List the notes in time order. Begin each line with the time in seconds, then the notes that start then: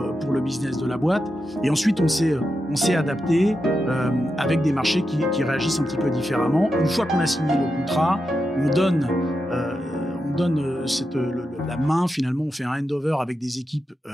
Already playing: F2 F3 G#3 D#4 G#4 D#5
0.31 F3 G#3 D#4
0.72 C2
1.14 F3 G#3 D#4 G#5
1.55 F3 G#3 D#4 D#5
1.97 D#2 C#4 G4 A#4
2.40 D#3 G3 C#4
2.81 D#3 G3 C#4 A#4 C#5 F5
3.23 A#1
3.64 D#3 G3 C#4 G4 A#4 D#5
4.03 D#3 G3 C#4
4.43 F2 G#4 C#5
4.82 F3 G#3 D#4
5.20 F3 G#3 D#4 G#4 C5
5.58 C2
5.97 F3 G#3 D#4
6.34 F3 G#3 D#4 A#4
6.72 F2 F4 A#4 C#5
7.10 F3 A#3 C#4 G5
7.49 F3 A#3 C#4 F5
7.88 F2 D#5
8.28 F3 A#3 C#4 C#5
8.68 F3 A#3 C#4 C5
9.08 F2 C#4 F4 A#4
9.51 F3 A#3 C#4
9.93 F3 A#3 C#4
10.34 F2
10.76 F3 A#3 C#4
11.16 F3 A#3 C#4
11.59 D#2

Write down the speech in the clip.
euh, pour le business de la boîte. Et ensuite, on s'est, on s'est adapté avec des marchés qui, réagissent un petit peu différemment. Une fois qu'on a signé le contrat, on donne, on donne cette, la main, finalement, on fait un handover avec des équipes